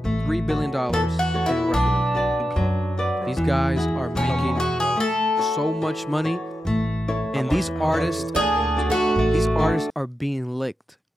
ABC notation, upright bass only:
X:1
M:2/4
L:1/8
Q:1/4=72
K:A
V:1 name="Upright bass" clef=bass
A,,,2 E,,2 | B,,,2 F,,2 | E,,2 E,,2 | z4 |
A,,,2 E,,2 | D,,2 A,,,2 |]